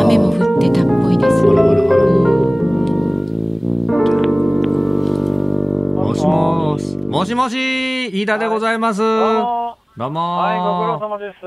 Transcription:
Already playing: G1 F3 A3 A#3 D5
0.41 A#4
0.56 A#1 C#3 G#3 C4
0.89 G#4
1.23 A1 E3 G3 C4 C5
1.57 E5
1.78 C2
1.91 C2 C5
2.25 A#4
2.59 G1 F3 A#3 A4
3.27 A1
3.61 A#1
3.89 A#3 D4
3.94 G1 F4
3.99 A4

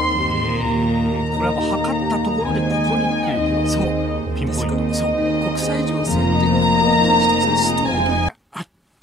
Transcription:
Already playing: D#2 D#3 A#3 C4 D#4 A#4 D#5 G5 A#5 C6
0.19 A#3 G4 G5
0.42 D#4 A#4
0.64 D#2 A#2 A#3 G4 A#5
0.88 D#4 A#4
1.10 A#3 G4 A#4
1.33 D#4 A#4 D#5
1.55 D#2 A#3 D#4 G4 G5
1.78 D#4 A#4 A#5
2.01 A#3 G4 G5
2.24 D#4 A#4
2.45 D#2 D#3 G#3 C4 C5 G#5
2.69 D#4 D#5
2.91 C4 C5
3.13 D#4 D#5
3.35 D#2 D#3 C4 D#4 C5 D#5 G#5
3.59 D#4 D#5 C6
3.81 C4 G#4 C5 G#5
4.03 D#4 C5 D#5
4.25 D#2 D#3 C4 C5
4.48 D#4 D#5
4.70 D#3 C4 C5 D#5
4.93 D#4 D#5
5.16 D#2 C4 D#4 C5 G#5
5.39 D#4 D#5 C6
5.62 C4 G#4 C5 G#5
5.85 D#4 C5 D#5
6.08 F1 F2 F3 A#3 F4 C5 A#5
6.32 D#4 D#5
6.54 C4 F4 C5
6.77 D#4 D#5
6.99 F1 F2 D#4 F4 C5 G#5
7.22 D#4 D#5
7.43 F4 G#4 C5 G#5
7.66 D#4 C5 D#5
7.88 F1 F2 C3 G#3 C4 F4 C5 G#5
8.10 D#4 D#5

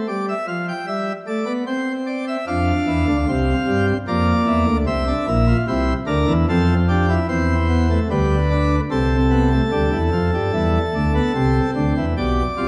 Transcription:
0.08 G3 D5
0.29 E5
0.48 F3 F5
0.68 G5
0.87 G3 E5
1.27 A3 D5
1.46 B3
1.67 C4 C5
2.07 D5
2.28 E5
2.47 F2 F3 D4 F5
2.87 E2 E3
3.08 D2 D3
3.28 C2 C3 C4
3.67 G2 G3
4.08 F2 F3 A#3 D5
4.47 E2 E3
4.67 D2 D3
4.86 C2 C3 C4 E5
5.08 D4
5.28 A#1 A#2 E4
5.47 F4
5.68 C2 C3 E4 C5
6.07 D2 D3 D4 A#4
6.28 E2 E3
6.49 F2 F3 C4 A4
6.89 D4 G4
7.09 E4
7.28 E2 E3 C4 C5
7.69 B3
7.90 A3
8.10 D2 D3 G3 B4
8.51 D4
8.91 C2 C3 C4 A4
9.31 B3
9.52 A3
9.72 D2 D3 G3
9.92 E2 E3
10.13 F2 F3
10.34 G2 G3
10.53 E2 E3 G3
10.94 D2 D3 A3
11.15 B3
11.35 C2 C3 C4
11.76 D2 D3
11.97 E2 E3
12.17 B1 B2 G4 D5
12.57 C2 C3 F4

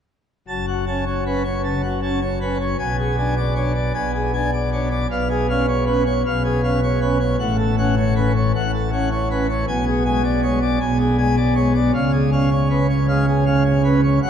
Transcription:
0.48 F#1 F#2 A5
0.67 F#4
0.87 C#4 A5
1.06 C#5
1.26 C#4 B4
1.44 C#5
1.64 C#3 A5
1.83 F#4
2.03 C#4 A5
2.21 C#5
2.41 C#4 B4
2.61 C#5
2.79 B1 B2 G#5
2.99 G#4
3.17 D4 G#5
3.37 D5
3.56 D4 C#5
3.75 D5
3.94 B1 B2 G#5
4.15 G#4
4.34 D4 G#5
4.53 D5
4.72 D4 C#5
4.91 D5
5.11 B1 B2 F5
5.30 G#4
5.49 C#4 F5
5.68 C#5
5.87 C#4 B4
6.06 C#5
6.26 B1 B2 F5
6.45 G#4
6.63 C#4 F5
6.83 C#5
7.01 C#4 B4
7.20 C#5
7.39 A1 A2 F#5
7.58 A4
7.78 C#4 F#5
7.97 C#5
8.16 C#4 B4
8.36 C#5
8.54 A1 A2 F#5
8.74 A4
8.92 C#4 F#5
9.12 C#5
9.31 C#4 B4
9.49 C#5
9.68 B1 B2 G#5
9.86 G#4
10.05 G#3 G#5
10.24 D5
10.43 G#3 C#5
10.62 D5
10.80 B1 B2 G#5
11.00 G#4
11.18 G#3 G#5
11.37 D5
11.55 G#3 C#5
11.75 D5
11.94 C#2 C#3 F5
12.13 G#4
12.32 C#4 F5
12.51 C#5
12.70 C#4 B4
12.89 C#5
13.08 G#3 F5
13.27 G#4
13.46 C#4 F5
13.64 C#5
13.84 C#4 B4
14.03 C#5
14.23 F#1 F#2 F#5

